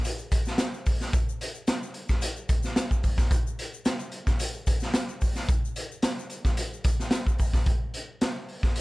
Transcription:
0.04 closed hi-hat loud
0.04 shaker medium
0.19 shaker medium
0.31 kick medium
0.31 closed hi-hat medium
0.31 shaker medium
0.45 snare soft
0.45 shaker medium
0.58 snare loud
0.58 closed hi-hat medium
0.58 shaker medium
0.74 shaker medium
0.86 kick medium
0.86 open hi-hat medium
0.86 shaker medium
1.01 snare soft
1.01 shaker soft
1.13 kick loud
1.13 closed hi-hat medium
1.13 shaker medium
1.29 shaker medium
1.41 closed hi-hat medium
1.55 shaker medium
1.67 snare loud
1.67 closed hi-hat medium
1.67 shaker medium
1.83 shaker medium
1.94 closed hi-hat medium
2.09 kick medium
2.09 snare soft
2.09 shaker medium
2.21 closed hi-hat loud
2.21 shaker medium
2.36 shaker medium
2.49 kick loud
2.49 closed hi-hat medium
2.49 shaker medium
2.63 snare soft
2.63 shaker medium
2.76 snare loud
2.76 closed hi-hat medium
2.76 shaker medium
2.91 kick medium
2.91 shaker medium
3.03 kick medium
3.03 open hi-hat medium
3.03 shaker medium
3.18 kick medium
3.18 snare soft
3.18 shaker medium
3.31 kick loud
3.31 closed hi-hat medium
3.31 shaker medium
3.47 shaker medium
3.59 closed hi-hat medium
3.74 shaker medium
3.85 snare loud
3.85 closed hi-hat medium
3.85 shaker medium
4.00 shaker medium
4.12 closed hi-hat medium
4.27 kick medium
4.27 snare soft
4.27 shaker soft
4.39 closed hi-hat loud
4.39 shaker medium
4.54 shaker medium
4.66 kick medium
4.66 closed hi-hat medium
4.66 shaker medium
4.80 snare soft
4.80 shaker medium
4.94 snare loud
4.94 closed hi-hat medium
4.94 shaker medium
5.09 shaker medium
5.21 kick medium
5.21 open hi-hat medium
5.21 shaker medium
5.35 snare soft
5.35 shaker medium
5.49 kick loud
5.49 closed hi-hat medium
5.49 shaker medium
5.65 shaker medium
5.76 closed hi-hat medium
5.76 shaker medium
5.92 shaker medium
6.02 snare loud
6.02 closed hi-hat loud
6.02 shaker medium
6.19 shaker medium
6.30 closed hi-hat medium
6.30 shaker medium
6.45 kick medium
6.45 snare soft
6.45 shaker medium
6.57 closed hi-hat loud
6.57 shaker medium
6.73 shaker medium
6.84 kick loud
6.84 closed hi-hat medium
6.84 shaker medium
7.00 snare soft
7.00 shaker medium
7.11 snare loud
7.11 closed hi-hat medium
7.11 shaker medium
7.26 kick medium
7.26 shaker medium
7.38 kick medium
7.38 open hi-hat medium
7.38 shaker medium
7.53 kick medium
7.53 snare soft
7.53 shaker medium
7.66 kick loud
7.66 closed hi-hat medium
7.94 closed hi-hat medium
8.21 snare loud
8.21 closed hi-hat medium
8.48 open hi-hat soft
8.63 kick medium
8.63 snare soft
8.76 closed hi-hat loud

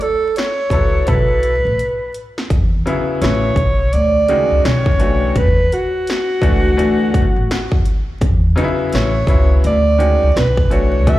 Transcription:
0.01 0.36 A4 medium
0.01 closed hi-hat medium
0.36 1.10 C#5 loud
0.36 snare loud
0.36 closed hi-hat medium
0.70 1.02 C#2 medium
0.70 1.05 F#3 medium
0.70 1.06 B3 medium
0.70 1.06 E4 medium
0.70 1.06 A4 medium
0.70 kick medium
0.70 closed hi-hat medium
1.06 1.58 B1 loud
1.06 1.51 F#3 medium
1.06 1.52 B3 medium
1.06 1.52 E4 medium
1.06 1.52 A4 medium
1.06 2.15 B4 medium
1.06 kick medium
1.06 closed hi-hat medium
1.43 closed hi-hat medium
1.65 1.77 A1 medium
1.79 closed hi-hat medium
2.14 closed hi-hat medium
2.38 snare medium
2.50 2.82 E2 medium
2.50 kick loud
2.50 closed hi-hat medium
2.86 3.20 C#3 medium
2.86 3.20 F#3 medium
2.86 3.21 B3 medium
2.86 3.21 E4 medium
2.86 closed hi-hat medium
3.21 3.53 A1 loud
3.21 3.49 C#3 medium
3.21 3.49 F#3 medium
3.21 3.49 B3 medium
3.21 3.50 E4 medium
3.21 3.95 C#5 loud
3.21 snare loud
3.21 closed hi-hat loud
3.56 3.88 B1 medium
3.56 kick medium
3.56 closed hi-hat medium
3.93 4.44 D2 medium
3.93 4.66 D5 loud
3.93 closed hi-hat medium
4.28 5.31 C#3 medium
4.28 5.30 D#3 medium
4.28 5.30 G#3 medium
4.28 4.99 F#4 medium
4.28 closed hi-hat medium
4.51 4.63 C#2 medium
4.65 5.28 B1 loud
4.65 5.39 C#5 loud
4.65 snare loud
4.65 closed hi-hat medium
4.86 kick medium
4.99 5.44 E3 medium
4.99 5.44 A3 medium
4.99 5.45 D4 medium
4.99 5.45 F#4 medium
4.99 closed hi-hat medium
5.36 5.67 E2 loud
5.36 5.75 B4 loud
5.36 kick loud
5.36 closed hi-hat medium
5.72 7.87 F#4 loud
5.72 closed hi-hat medium
6.07 snare loud
6.07 closed hi-hat medium
6.41 6.74 C#2 medium
6.41 6.70 E3 medium
6.41 6.70 A3 medium
6.41 6.70 D4 medium
6.41 6.70 F#4 medium
6.41 kick medium
6.41 closed hi-hat medium
6.77 7.29 D2 loud
6.77 7.22 E3 medium
6.77 7.22 A3 medium
6.77 7.23 D4 medium
6.77 7.23 F#4 medium
6.77 closed hi-hat medium
7.14 kick medium
7.14 closed hi-hat medium
7.36 7.48 A1 medium
7.51 snare loud
7.51 closed hi-hat medium
7.72 kick medium
7.85 closed hi-hat medium
8.21 8.53 E2 loud
8.21 kick loud
8.21 closed hi-hat medium
8.56 9.10 C#3 medium
8.56 9.10 F#3 medium
8.56 9.10 B3 medium
8.56 8.65 D#4 medium
8.56 closed hi-hat medium
8.64 9.14 E4 medium
8.93 9.25 A1 loud
8.93 9.61 C#5 medium
8.93 snare loud
8.93 closed hi-hat medium
9.27 9.59 C#2 medium
9.27 9.73 C#3 medium
9.27 9.73 F#3 medium
9.27 9.73 B3 medium
9.27 9.73 E4 medium
9.27 kick medium
9.27 closed hi-hat medium
9.64 10.15 D2 loud
9.64 10.39 D5 loud
9.64 closed hi-hat medium
9.98 10.27 D#3 medium
9.98 10.27 G#3 medium
9.98 10.27 C#4 medium
9.98 10.27 F#4 medium
9.98 closed hi-hat medium
10.23 10.35 C#2 medium
10.36 11.07 B1 loud
10.36 10.74 B4 medium
10.36 snare loud
10.36 closed hi-hat medium
10.57 kick loud
10.70 11.05 E3 medium
10.70 11.05 A3 medium
10.70 11.06 D4 medium
10.70 11.07 F#4 medium
10.70 11.11 C#5 loud
10.70 closed hi-hat medium
11.06 11.19 E2 loud
11.06 11.19 E3 medium
11.06 11.19 A3 medium
11.06 11.19 D4 medium
11.06 11.19 F#4 medium
11.06 11.19 E5 loud
11.06 kick loud
11.06 closed hi-hat medium

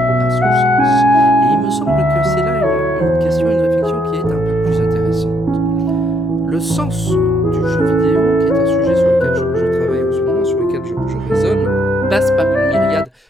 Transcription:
0.00 1.83 B1 soft
0.00 0.44 E5 medium
0.09 0.64 B2 soft
0.42 1.00 G#3 soft
0.42 0.81 F#5 medium
0.78 1.36 C#4 soft
0.78 1.60 G#5 medium
1.14 1.73 E4 soft
1.50 1.87 G#3 soft
1.87 2.97 D2 soft
1.87 2.65 E5 medium
2.25 2.86 F#3 soft
2.63 2.97 E4 soft
2.63 2.98 A4 soft
2.63 3.02 C#5 medium
3.00 4.19 E2 soft
3.00 3.84 C5 soft
3.40 4.06 E3 soft
3.81 4.19 E4 soft
3.81 4.20 G#4 soft
3.81 4.24 G#4 soft
4.24 6.65 A1 soft
4.24 5.45 A4 soft
4.66 5.31 E2 soft
5.06 5.71 E3 soft
5.47 6.12 C#4 soft
5.87 6.53 E4 soft
6.29 6.69 E3 soft
6.70 8.81 A1 soft
7.06 7.64 E2 soft
7.06 7.45 F#4 medium
7.44 8.01 E3 soft
7.44 7.61 G#4 soft
7.62 7.82 B4 soft
7.80 8.36 C#4 soft
7.80 8.52 A4 medium
8.15 8.71 E4 soft
8.50 8.85 E3 soft
8.50 8.85 C#5 medium
8.84 10.93 F2 soft
8.84 9.20 C5 medium
9.20 9.78 C3 soft
9.20 9.40 B4 medium
9.38 9.56 G4 soft
9.55 10.13 F3 soft
9.55 9.90 A4 medium
9.89 10.48 C4 soft
9.89 10.61 G4 medium
10.27 10.83 E4 soft
10.60 10.97 F3 soft
10.60 10.96 F4 soft
10.97 13.04 C2 soft
11.29 11.89 G2 soft
11.29 11.68 A4 medium
11.66 12.24 G3 soft
11.66 12.04 B4 medium
12.02 12.59 C4 soft
12.02 12.57 C5 medium
12.39 12.94 E4 soft
12.55 12.72 D5 medium
12.73 13.05 G3 soft
12.73 13.05 E5 medium

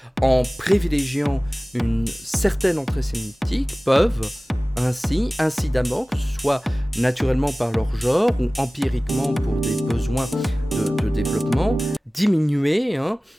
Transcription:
0.17 kick loud
0.44 open hi-hat medium
0.72 kick medium
0.98 open hi-hat medium
1.26 kick loud
1.53 open hi-hat medium
1.80 kick medium
2.07 open hi-hat medium
2.34 kick loud
2.61 open hi-hat loud
2.88 kick loud
3.15 open hi-hat loud
3.42 kick loud
3.69 open hi-hat loud
3.96 kick loud
4.23 open hi-hat loud
4.50 kick loud
4.77 open hi-hat loud
5.04 kick loud
5.31 open hi-hat loud
5.58 kick loud
5.85 open hi-hat loud
6.12 kick loud
6.39 open hi-hat loud
6.66 kick loud
6.93 open hi-hat loud
7.20 kick loud
7.47 open hi-hat medium
7.74 kick loud
8.01 open hi-hat loud
8.28 kick loud
8.55 open hi-hat loud
8.82 kick loud
8.82 closed hi-hat soft
9.08 9.47 D#3 medium
9.08 9.48 A#3 medium
9.08 9.48 C4 medium
9.08 9.48 D4 medium
9.08 9.48 G4 medium
9.08 open hi-hat loud
9.24 closed hi-hat medium
9.36 kick medium
9.36 closed hi-hat soft
9.51 9.87 D#3 medium
9.51 9.87 A#3 medium
9.51 9.87 C4 medium
9.51 9.88 D4 medium
9.51 9.88 G4 medium
9.63 open hi-hat medium
9.78 closed hi-hat medium
9.90 10.01 A#3 medium
9.90 10.01 C4 medium
9.90 10.01 D4 medium
9.90 10.01 G4 medium
9.90 kick loud
9.90 closed hi-hat soft
10.17 open hi-hat loud
10.32 10.41 D#3 medium
10.32 10.41 A#3 medium
10.32 10.41 C4 medium
10.32 10.41 D4 medium
10.32 10.41 A4 medium
10.32 closed hi-hat medium
10.44 kick loud
10.44 closed hi-hat soft
10.71 11.22 D#3 medium
10.71 11.22 A#3 medium
10.71 11.23 C4 medium
10.71 11.23 D4 medium
10.71 11.23 G4 medium
10.71 open hi-hat medium
10.86 closed hi-hat medium
10.98 kick loud
10.98 closed hi-hat soft
11.25 11.64 D#3 medium
11.25 11.64 A#3 medium
11.25 11.64 C4 medium
11.25 11.64 D4 medium
11.25 11.64 G4 medium
11.25 open hi-hat medium
11.41 closed hi-hat medium
11.52 kick medium
11.52 closed hi-hat soft
11.67 11.97 D#3 medium
11.67 11.97 A#3 medium
11.67 11.97 C4 medium
11.67 11.97 D4 medium
11.67 11.97 G4 medium
11.79 open hi-hat medium

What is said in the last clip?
en privilégiant une certaine entrée sémitique, peuvent ainsi, incidemment, que ce soit naturellement par leur genre ou empiriquement pour des besoins de, développement, diminuer hein,